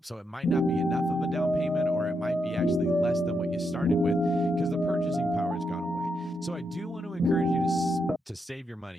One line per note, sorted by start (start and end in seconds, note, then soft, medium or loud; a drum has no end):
0.44 2.53 F3 medium
0.44 2.54 A#3 medium
0.48 2.55 C4 medium
0.48 2.56 D#4 medium
0.48 1.30 G5 loud
0.53 2.58 G4 medium
1.35 2.14 D#5 loud
2.18 2.80 D#5 medium
2.57 3.81 F3 soft
2.57 3.83 A#3 soft
2.57 3.85 C4 soft
2.57 3.87 D#4 soft
2.62 2.68 F4 soft
2.68 3.91 G4 soft
2.85 3.41 D5 medium
3.82 7.18 F3 medium
3.82 7.19 A#3 medium
3.86 7.20 C4 medium
3.86 7.21 D#4 medium
3.86 4.67 F5 loud
3.91 7.23 G#4 medium
4.71 5.15 D#5 medium
5.13 5.52 F5 medium
5.51 5.57 A5 medium
5.55 6.82 A#5 loud
7.20 8.16 F3 medium
7.20 8.16 A#3 medium
7.24 8.16 C4 medium
7.24 8.16 D#4 medium
7.24 8.12 G5 loud
7.29 8.16 G4 medium
8.09 8.16 D#5 loud
8.09 cross-stick medium